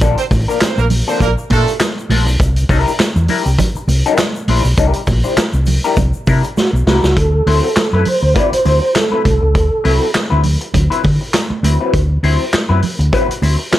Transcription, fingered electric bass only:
0.01 0.14 A#1 loud
0.31 0.44 A1 loud
0.62 muted fingered electric bass stroke soft
0.78 1.01 A#1 medium
1.20 1.33 A#1 medium
1.50 1.64 A#2 medium
2.10 2.26 A#1 loud
2.26 2.37 B1 medium
2.40 2.63 C2 loud
2.69 2.82 C2 medium
2.99 muted fingered electric bass stroke medium
3.16 3.26 E2 medium
3.46 3.56 C2 medium
3.75 muted fingered electric bass stroke soft
3.87 4.01 C2 medium
4.48 4.61 A#1 medium
4.64 4.75 B1 medium
4.77 4.91 C2 loud
5.07 5.20 A#1 loud
5.37 muted fingered electric bass stroke soft
5.53 5.77 C2 medium
5.97 6.10 C2 loud
6.27 6.40 C3 loud
6.73 6.84 B1 loud
6.87 7.00 C2 loud
7.03 7.14 C#2 medium
7.17 7.40 D2 loud
7.46 7.59 D2 loud
7.76 muted fingered electric bass stroke soft
7.93 8.03 F#2 medium
8.22 8.33 D2 medium
8.52 muted fingered electric bass stroke soft
8.66 8.79 D2 medium
9.25 9.38 C2 medium
9.42 9.55 C#2 medium
9.55 9.68 D2 loud
9.85 9.98 C2 medium
10.15 muted fingered electric bass stroke soft
10.32 10.55 D2 medium
10.74 10.87 D2 loud
11.05 11.17 D3 medium
11.50 muted fingered electric bass stroke soft
11.63 11.76 D2 loud
11.93 12.17 D2 loud
12.23 12.36 D2 loud
12.53 muted fingered electric bass stroke soft
12.69 12.80 F#2 medium
12.99 13.09 D2 medium
13.29 muted fingered electric bass stroke soft
13.42 13.55 D2 medium

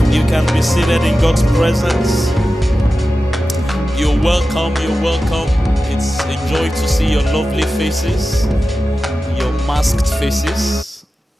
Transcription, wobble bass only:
0.00 0.49 C#2 loud
0.48 0.77 E2 loud
0.76 0.85 B1 medium
0.83 1.03 D#2 medium
1.01 1.18 C#2 loud
1.19 2.53 C#2 loud
2.62 3.35 C#2 loud
3.33 3.63 E2 loud
3.62 4.04 B1 medium
4.05 5.39 C#2 loud
5.47 6.20 C#2 loud
6.19 6.49 E2 loud
6.47 6.56 B1 medium
6.55 6.74 D#2 medium
6.72 6.89 C#2 loud
6.91 8.25 C#2 loud
8.33 9.06 C#2 loud
9.05 9.34 E2 loud
9.33 9.75 B1 medium
9.76 10.84 C#2 loud

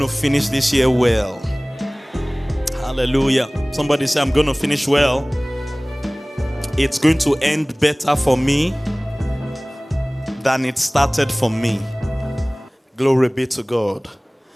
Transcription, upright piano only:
0.00 0.71 A2 medium
0.00 0.72 A3 medium
0.00 0.72 C4 medium
0.00 0.73 G4 medium
0.00 0.74 B4 medium
0.00 0.60 C5 medium
0.71 0.90 A2 medium
0.71 0.90 A3 medium
0.71 0.90 C4 medium
0.71 0.91 G4 medium
0.71 0.91 B4 medium
0.92 2.09 A2 medium
0.92 2.10 A3 medium
0.92 2.10 C4 medium
0.92 2.10 G4 medium
0.92 2.11 B4 medium
2.13 2.44 F3 loud
2.13 2.45 C4 medium
2.13 2.45 D#4 medium
2.13 2.45 G4 loud
2.13 2.46 G#4 loud
2.48 3.40 F3 medium
2.48 3.41 C4 medium
2.48 3.41 D#4 medium
2.48 3.41 G4 medium
2.48 3.42 G#4 medium
3.53 3.72 F3 medium
3.53 3.72 C4 medium
3.53 3.72 D#4 medium
3.53 3.73 G4 medium
3.53 3.73 G#4 medium
3.75 4.92 F3 medium
3.75 4.92 C4 medium
3.75 4.93 D#4 medium
3.75 4.93 G4 medium
3.75 4.93 G#4 medium
4.96 6.17 B2 loud
4.96 6.17 B3 medium
4.96 6.17 C#4 medium
4.96 6.18 D4 medium
4.96 5.05 G#4 medium
5.05 6.21 A4 loud
6.37 6.55 B2 medium
6.37 6.55 B3 medium
6.37 6.55 C#4 medium
6.37 6.56 D4 medium
6.37 6.56 A4 medium
6.57 7.74 B2 medium
6.57 7.75 A3 medium
6.57 7.74 B3 medium
6.57 7.75 D4 medium
6.57 7.75 A4 medium
8.13 9.06 A2 medium
8.13 9.06 A3 medium
8.13 9.06 C4 medium
8.13 9.07 G4 medium
8.13 9.07 C5 medium
9.18 9.37 A2 medium
9.18 9.37 A3 medium
9.18 9.37 C4 medium
9.18 9.38 G4 medium
9.18 9.38 B4 medium
9.40 10.56 A2 medium
9.40 10.57 A3 medium
9.40 10.57 C4 medium
9.40 10.57 G4 medium
9.40 10.58 B4 medium
10.96 11.88 A2 medium
10.96 11.88 A3 medium
10.96 11.89 C4 medium
10.96 11.89 G4 medium
10.96 11.89 C5 medium
12.00 12.19 A2 medium
12.00 12.19 A3 medium
12.00 12.20 C4 medium
12.00 12.20 G4 medium
12.00 12.20 B4 medium
12.22 12.69 A2 medium
12.22 12.69 A3 medium
12.22 12.69 C4 medium
12.22 12.69 G4 medium
12.22 12.69 B4 medium

